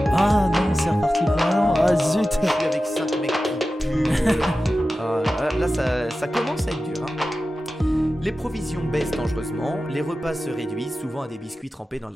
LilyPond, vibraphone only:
\new Staff \with { instrumentName = "Vibraphone" } { \time 4/4 \key ees \dorian \tempo 4 = 124 r1 | r1 | ees'16 r16 bes'16 r16 ees''16 r16 ges'16 ees'16 r16 bes'16 r16 ees''16 r16 ges'16 ees'16 r16 | r1 |
ees'8 r2. r8 | r1 | }